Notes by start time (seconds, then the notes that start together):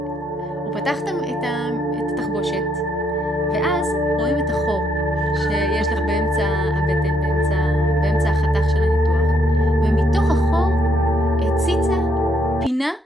Already playing: D2 D3 D4 F4 A4 C#5
1.48 D5
7.66 A#3
8.31 G4
8.57 E4
8.64 C#5